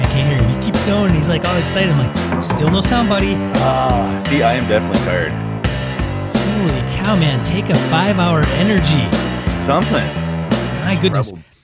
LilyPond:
<<
  \new Staff \with { instrumentName = "Picked electric bass" } { \clef bass \time 4/4 \key c \major \tempo 4 = 86 f,,8 c,8 f,,8 f,,8 f,,8 d,8 f,8 b,,8 | c,8 g,8 c,8 g,8 e,8 f,8 c,8 a,,8 | c,8 g,,8 c,8 c,8 c,8 a,,8 c8 a,,8 | b,,8 f,8 b,,8 f,8 d,8 e,8 b,,8 a,,8 | }
  \new DrumStaff \with { instrumentName = "Drums" } \drummode { \time 4/4 <cymc bd>8 bd8 <cymc sn>8 bd8 cymc4 sn16 tommh16 toml16 tomfh16 | <cymc bd>8 bd8 <cymc sn>8 bd8 cymc4 <cymc sn>4 | <cymc bd>8 bd8 <cymc sn>8 bd8 cymc4 <cymc sn>4 | <cymc bd>8 bd8 <cymc sn>8 <bd sn>8 cymc4 <cymc sn>4 | }
>>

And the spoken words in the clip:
I can't hear you. And he keeps going, and he's like all excited. I'm like, still no sound, buddy. Ah, see, I am definitely tired. Holy cow, man! Take a five hour energy. Something. My goodness, probably-